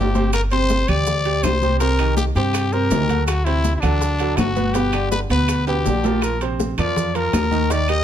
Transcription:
Already playing: G1 G4
0.14 C3 C4 C5, high bongo, high conga, low timbale, maracas
0.33 A#4, high bongo, high conga, high timbale, claves, maracas
0.51 C3 C4 C5, high bongo, high conga, high timbale, maracas
0.69 high bongo, high conga, low timbale, maracas
0.88 D2 G3 G4 D5, high conga, low conga, high timbale, claves, maracas
1.06 high bongo, high conga, low conga, maracas
1.25 G3 G4, high bongo, high conga, high timbale, maracas
1.43 C2 C5, high bongo, low bongo, high conga, high timbale, low timbale, claves, maracas
1.62 C3 C4 C5, high bongo, high conga, maracas
1.80 C3 C4 A#4 C5, high bongo, high conga, high timbale, maracas
1.99 D#3 D#4 G4, high bongo, high conga, high timbale, claves, maracas
2.17 G4, high bongo, high conga, low timbale, maracas
2.35 G2 C3 C4 G4 C5, high conga, high timbale, maracas
2.54 high bongo, high conga, high timbale, claves, maracas
2.72 C3 C4 A#4 C5, high bongo, high conga, maracas
2.91 D2 D#3 D#4 G4, high bongo, low bongo, high conga, high timbale, low timbale, maracas
3.09 F#3 F#4 A4, high bongo, high conga, high timbale, maracas
3.27 F#4, high bongo, high timbale, claves, maracas
3.45 C3 C4 E4 C5, high bongo, high conga, high timbale, maracas
3.64 high bongo, high conga, low timbale, maracas
3.76 E4
3.80 D2 F#3 D4 F#4 A4, high conga, low conga, high timbale, claves, maracas
4.01 high bongo, high conga, maracas
4.19 F#3 F#4 A4, high bongo, high conga, high timbale, maracas
4.37 G1 F#4, high bongo, low bongo, high conga, high timbale, low timbale, claves, maracas
4.56 B2 B3 B4, high bongo, high conga, maracas
4.74 B2 B3 G4 B4, high bongo, high conga, high timbale, maracas
4.93 D3 D4 G4, high bongo, high conga, high timbale, claves, maracas
5.12 B4, high bongo, high conga, low timbale, maracas
5.30 D2 B2 B3 B4, high conga, high timbale, maracas
5.48 high bongo, high conga, high timbale, claves, maracas
5.67 B2 B3 G4 B4, high bongo, high conga, high timbale, maracas
5.85 A#1 D3 D4 G4, high bongo, low bongo, high conga, low timbale, maracas
6.04 F3 F4 A#4, high bongo, high conga, low timbale, maracas
6.22 A#4, high bongo, high timbale, claves, maracas
6.41 C3 C4 C5, high bongo, high conga, high timbale, maracas
6.59 high bongo, high conga, low timbale, maracas
6.78 F2 F3 F4 A#4 D5, high conga, low conga, high timbale, claves, maracas
6.96 high bongo, high conga, low conga, maracas
7.15 F3 F4 A#4, high bongo, high conga, high timbale, maracas
7.33 D#2, high bongo, low bongo, high conga, high timbale, low timbale, claves, maracas
7.51 D#3 D#4 D#5, high bongo, high conga, maracas
7.70 D#3 D#4 D5 D#5, high bongo, high timbale, maracas
7.88 G3 G4 A#4 D#5, high bongo, high conga, high timbale, claves, maracas

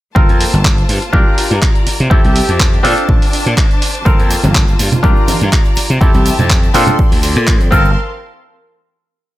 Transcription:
0.15 G1 A#3 C4 F4 A4 A#4 C5 A5, kick
0.29 F2, closed hi-hat
0.41 open hi-hat
0.54 G1, closed hi-hat
0.65 kick, clap
0.78 closed hi-hat
0.89 G2, open hi-hat
1.02 closed hi-hat
1.13 C2 D4 F4 G4 A#4 D5 A#5, kick
1.38 open hi-hat
1.51 G2, closed hi-hat
1.62 kick, clap
1.75 closed hi-hat
1.87 muted slap bass stroke, open hi-hat
2.00 C3, closed hi-hat
2.10 F2 C4 E4 G4 A4 E5 A5, kick
2.25 C2, closed hi-hat
2.36 open hi-hat
2.49 F2, closed hi-hat
2.60 kick, clap
2.73 closed hi-hat
2.83 A#2 C4 D4 F4 A4 C5, open hi-hat
2.98 closed hi-hat
3.09 A#1, kick
3.22 open hi-hat
3.33 open hi-hat
3.46 A#2, closed hi-hat
3.57 kick, clap
3.71 closed hi-hat
3.82 open hi-hat
3.95 closed hi-hat
4.05 G1 A#3 C4 F4 A4 A#4, kick, shaker
4.19 F2, closed hi-hat, shaker
4.30 open hi-hat, shaker
4.44 G1, closed hi-hat, high conga, shaker
4.54 kick, clap, shaker
4.68 closed hi-hat, shaker
4.79 G2, open hi-hat, shaker
4.92 closed hi-hat, low conga, shaker
5.03 C2 D4 F4 G4 A#4 D5 A#5, kick, shaker
5.16 shaker
5.28 open hi-hat, high conga, shaker
5.41 G2, closed hi-hat, shaker
5.52 kick, clap, shaker
5.65 closed hi-hat, shaker
5.76 muted slap bass stroke, open hi-hat, shaker
5.90 C3, closed hi-hat, shaker
6.01 F2 C4 E4 G4 A4 E5 A5, kick, shaker
6.14 C2, closed hi-hat, high conga, shaker
6.26 open hi-hat, shaker
6.39 F2, closed hi-hat, low conga, shaker
6.50 kick, clap, shaker
6.63 closed hi-hat, shaker
6.74 A#2 C4 D4 F4 A4 D5 C6, open hi-hat, shaker
6.87 closed hi-hat, low conga, shaker
6.99 kick, shaker
7.11 D2, open hi-hat, shaker
7.23 open hi-hat, shaker
7.36 A#2, closed hi-hat, shaker
7.47 kick, clap, shaker
7.60 F2, closed hi-hat, shaker
7.71 G1 C4 F4 A4 A#4 F5 A5 C6, kick, high conga, shaker
7.85 shaker

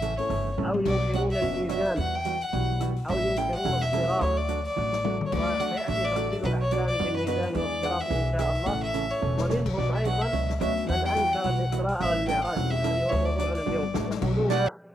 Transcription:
Already playing: A1 E5
0.02 C#3 E3 A3 C#4 A4, closed hi-hat
0.17 A3 C#4 E4 A4 C#5, open hi-hat
0.29 G1 C#3 E3 A3 C#4 A4, open hi-hat
0.57 A1 C#3 E3 A3 C#4 A4, high tom
0.74 high tom
0.86 B1 B2 F#3 B3 D4 F#4 C#5 D5, kick, crash
1.13 B2 F#3 B3 D4 F#4 C#5 F#5, closed hi-hat
1.30 E5, open hi-hat
1.41 F#1 B2 F#3 B3 C#4 D4 F#4 C#5, open hi-hat
1.69 B2 F#3 B3 D4 F#4 C#5 E5, cross-stick, closed hi-hat
1.85 open hi-hat
1.97 E2 E3 G3 B3 F#4 F#5, open hi-hat
2.15 G5
2.25 E3 G3 B3 F#4, closed hi-hat
2.41 F#5, open hi-hat
2.53 B1 E3 G3 B3 E4 F#4, open hi-hat
2.80 E3 G3 B3 F#4, cross-stick, closed hi-hat
2.96 open hi-hat
3.08 A1 E3 G3 C#4 E4 A4 E5, open hi-hat
3.36 E3 G3 C#4 E4 A4 G5, closed hi-hat
3.53 F#5, open hi-hat
3.65 E1 E3 G3 C#4 E4 A4, open hi-hat
3.81 E5, snare
3.92 E3 G3 A3 C#4 E4 G4 A4, cross-stick, closed hi-hat
4.09 open hi-hat
4.20 D2 D3 F#3 A3 D4 F#4 C#5, open hi-hat
4.37 D5
4.48 D3 F#3 A3 D4 F#4, closed hi-hat
4.65 D5, open hi-hat
4.76 A1 D3 F#3 A3 D4 F#4
4.93 snare
5.04 D3 F#3 A3 D4 F#4 A4, high tom
5.21 mid tom
5.26 C#5
5.32 D2 D3 F#3 A3 D4 F#4 D5, kick, crash
5.60 D3 F#3 A3 D4 F#4 F#5, closed hi-hat
5.77 E5
5.88 A1 D3 F#3 A3 D4 F#4 E5, open hi-hat
6.05 D5
6.15 D3 F#3 A3 D4 F#4 A4, cross-stick, closed hi-hat
6.32 open hi-hat
6.43 B1 B2 F#3 B3 D4 F#4 B4, open hi-hat
6.61 C#5
6.71 B2 F#3 B3 D4 F#4 D5, closed hi-hat
6.87 D5
6.99 F#2 B2 F#3 B3 D4 F#4, open hi-hat
7.16 B4
7.27 B2 F#3 B3 D4 F#4 B4, cross-stick, closed hi-hat
7.43 open hi-hat
7.54 E2 E3 G#3 B3 D4 E4 G#4 D5, open hi-hat
7.83 E3 B3 D4 G#4 F#5, closed hi-hat
7.99 E5, open hi-hat
8.10 B1 E3 B3 D4 G#4, open hi-hat
8.38 E3 B3 D4 G#4 E5, cross-stick, closed hi-hat
8.55 open hi-hat
8.65 A1 C#3 E3 A3 C#4 E4 A4 F#5, open hi-hat
8.83 E5
8.94 C#3 E3 A3 C#4 A4, closed hi-hat
9.10 C#5, open hi-hat
9.21 E1 C#3 E3 A3 C#4 A4
9.38 snare
9.49 C#3 E3 A3 C#4 A4, snare
9.66 kick, crash
9.78 B1 B2 F#3 B3 D4 F#4 C#5 D5
9.95 E5
10.05 B2 F#3 B3 D4 F#4 C#5 F#5, closed hi-hat
10.22 E5
10.33 C#2 B2 F#3 B3 D4 F#4 C#5, open hi-hat
10.49 snare
10.60 D2 B2 F#3 B3 C#4 D4 F#4 C#5 E5, cross-stick, closed hi-hat
10.77 open hi-hat
10.88 E2 E3 G3 B3 F#4 F#5, open hi-hat
11.04 G3 B3 E4 F#4 G4 G5
11.16 E3 G3 B3 F#4, closed hi-hat
11.33 F#5
11.44 B1 E3 G3 B3 F#4, open hi-hat
11.72 E3 G3 B3 F#4, cross-stick, closed hi-hat
11.88 open hi-hat
12.00 A1 E3 G3 C#4 E4 A4 E5, open hi-hat
12.28 E3 G3 C#4 E4 A4 G5, closed hi-hat
12.43 F#5, open hi-hat
12.56 E1 E3 F#3 G3 G#3 C4 C#4 D#4 E4 F#4 A4, open hi-hat
12.71 G3 A3 C#4 E4 G4 E5
12.84 E3 G3 C#4 E4 A4, cross-stick, closed hi-hat
13.09 D2 D3 F#3 A3 D4 F#4 C#5, open hi-hat
13.25 D5
13.37 D3 F#3 A3 D4 F#4 D5, closed hi-hat
13.54 D5, open hi-hat
13.66 G1 D3 F#3 A3 D4 F#4, high tom
13.83 high tom
13.94 A1 D3 F#3 A3 D4 F#4 A4, snare
14.11 snare
14.22 B1 B2 F#3 A3 D4 F#4, kick, crash
14.38 A3 B3 D4 F#4 A4
14.50 B2 F#3 A3 D4 F#4 D5 F#5, snare, hi-hat pedal, ride

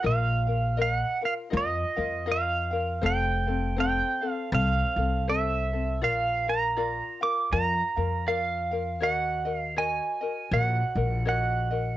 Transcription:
0.03 A#1 F4 A#4 D#5 F5
0.47 F4 A#4 F5
0.77 A#4 D#5
0.82 F5
0.94 F#5
1.21 F4 A#4 F5
1.25 F5
1.50 F2 F4 A#4 D#5 F5
1.57 D#5
1.96 F2 F4 A#4 F5
2.26 F4 A#4 D#5 F5
2.32 F5
2.71 F4 A#4 F5
3.02 F1 C4 A4 C5 F5
3.06 G5
3.47 C4 A4 F5
3.77 C4 A4 C5 F5 G5
4.21 C4 A4 F5
4.31 F5
4.52 C2 C4 A4 C5 F5
4.96 C2 C4 A4 F5
5.28 C4 A4 C5 E5
5.73 C4 A4
6.02 A#1 F4 A#4 D5 F5
6.47 F4 A#4 F5 A#5
6.77 F4 A#4 D5 F5
7.21 F4 A#4 F5 D6
7.52 F2 F4 A#4 D5 F5 A#5
7.96 F2 F4 A#4 F5
8.27 F4 A#4 D5 F5
8.71 F4 A#4 F5
9.00 D#2 F#4 A#4 C#5 D#5 F#5
9.45 F#4 A#4 D#5
9.56 F5
9.76 F#4 A#4 C#5 D#5 G#5
10.21 F#4 A#4 D#5
10.51 A#1 F#4 A#4 C#5 D#5 F#5
10.95 A#1 F#4 A#4 D#5
11.25 F#4 A#4 C#5 D#5 F#5
11.71 F#4 A#4 D#5

